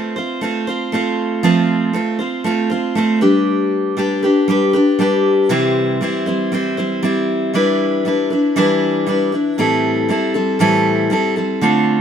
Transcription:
Already playing: A3 C4 F4 C5
0.16 C4 F4 C5
0.41 A3 C4 F4 C5
0.67 C4 F4 C5
0.92 A3 C4 F4 C5
1.43 F3 A3 C4 F4 C5
1.93 A3 C4 F4 C5
2.19 C4 F4 C5
2.44 A3 C4 F4 C5
2.70 C4 F4 C5
2.95 A3 C4 F4 C5
3.21 G3 D4 G4 B4
3.97 G3 D4 G4 B4
4.23 D4 G4 B4
4.48 G3 D4 G4 B4
4.73 D4 G4 B4
4.99 G3 D4 G4 B4
5.49 C3 E3 G3 C4 E4 C5
6.01 G3 C4 E4 C5
6.26 G3 C4 E4 C5
6.52 G3 C4 E4 C5
6.77 G3 C4 E4 C5
7.03 G3 C4 E4 C5
7.54 E3 G3 D4 E4 B4
8.05 G3 D4 E4 B4
8.30 D4 E4 B4
8.56 E3 G3 D4 E4 B4
9.06 G3 D4 E4 B4
9.32 D4 E4 B4
9.58 A2 E3 G3 C4 E4 A4
10.09 G3 C4 E4 A4
10.34 G3 C4 E4 A4
10.59 A2 E3 G3 C4 E4 A4
11.10 G3 C4 E4 A4
11.36 G3 C4 E4 A4
11.61 D3 A3 C4 F4 A4

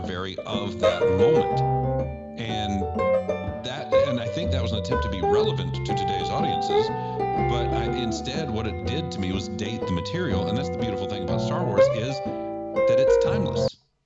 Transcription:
Already playing: A4
0.04 G1 G2
0.38 D5
0.52 A1 B3 F4
0.83 F4 D5 F5
1.00 B1 G2 A#4 D5
1.19 F4 A#4
1.35 B3 G4
1.50 C2 B2
1.83 C3
1.99 D2 D3 D5
2.48 E2 D4 F#4
2.81 A4
2.94 F#2 A3
2.99 C5
3.13 D5
3.28 A4 D5
3.44 A2 D4
3.77 F#4
3.92 G2 C#5
3.97 G2
4.10 D5
4.26 B4
4.42 F2 B3
4.76 B4
4.91 D2 G2 B4
5.23 G#4
5.40 C2 B3 A4
5.74 F4
5.89 B1 G2 G4
6.20 G4
6.39 A1 G3 B3
6.70 A4
6.88 B1 D3 B3
7.19 G4
7.33 C2 G3 E4
7.38 F4
7.72 F4
7.86 D2 G2 B3
8.07 E4
8.19 F4
8.34 E2 G3 B3
8.68 F4
8.82 F2 D3 B3
9.18 F4
9.33 A2 G3
9.65 B3
9.81 G2 B4
10.14 F4
10.30 F2 G3 B3
10.63 F4
10.79 D2 D3 B3
11.13 F4
11.28 B1 A2
11.60 B2
11.77 C2 C3 D5
12.09 G4, muted upright bass stroke
12.25 A1 C4 E4
12.74 G1 G2 C5
13.07 A#4
13.24 F1 A#2
13.56 A2

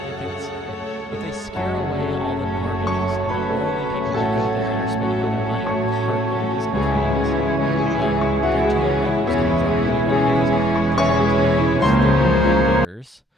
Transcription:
Already playing: F#2 C#3 A3 A4 C#5 F#5
0.24 F#2 A4 C#5
0.67 F#2 A3 A4 C#5
1.10 F#2 G#3 A4 C#5
1.54 F#1 F#2 F#3 A3 C#4 F#4 A4 C#5 F#5 A5
1.75 C#3 A3 F#4
1.98 F#3 A3 C#4 A4
2.20 A3 C#4 F#4
2.43 F#3 C#4 A4 C#5
2.65 A3 F#4 A4
2.85 F#3 C#4 A4 C#5 C#6
3.08 A3 F#4 C#6
3.29 F#3 C#4 A4 B4 C#5 B5
3.50 A3 F#4 A4
3.71 F#3 C#4 A4 C#5
3.92 A3 C#4 F#4
4.14 A1 A2 F#3 A3 C#4 F#4 A4 C#5 F#5 A5
4.35 F#3 A3 F#4
4.57 F#3 A3 C#4 A4
4.79 A3 C#4 F#4
5.00 F#3 A3 C#4 F#4 A4 C#5 F#5 A5
5.23 A3 F#4 A4
5.45 F#3 C#4 A4 C#5
5.66 A3 F#4 C#6
5.88 F#3 C#4 A4 C#5
6.09 A3 F#4 A4
6.31 F#3 C#4 A4 C#5
6.52 A3 C#4 F#4
6.73 C#2 E3 G#3 C#4 G#4 C#5 G#5
6.94 G#2 G#3 E4
7.16 E3 G#3 C#4 G#4
7.37 G#3 E4
7.57 E3 C#4 G#4 C#5
7.79 G#3 E4 G#4
8.00 E3 C#4 G#4 E5 G#5
8.21 G#3 E4 C#6
8.42 E3 C#4 F#4 G#4 E5 F#5
8.63 G#3 E4 G#4
8.84 E3 C#4 G#4 C#5
9.05 G#3 E4
9.25 E1 E2 E3 G#3 C#4 E4 G#4 C#5 E5 G#5
9.46 E3 G#3 E4
9.67 E3 G#3 C#4 G#4
9.87 G#3 E4
10.08 E3 G#3 C#4 G#4 C#5 G#5
10.29 G#3 E4 G#4
10.51 E3 C#4 G#4 E5
10.74 G#3 E4 C#6
10.95 E3 G#3 C#4 G#4 C#5 E5 G#5 C#6
10.99 C#5
11.16 G#3 E4 G#4
11.37 E3 C#4
11.41 G#4 C#5
11.59 G#3 E4
11.79 C#2 F3 A#3 C#4 F4 C5 C#5 A#5 C6
12.02 C#3 F3 C#4 F4
12.23 F3 A#3 C#4
12.44 F3 C#4 F4
12.64 A#3 C#4 A#4

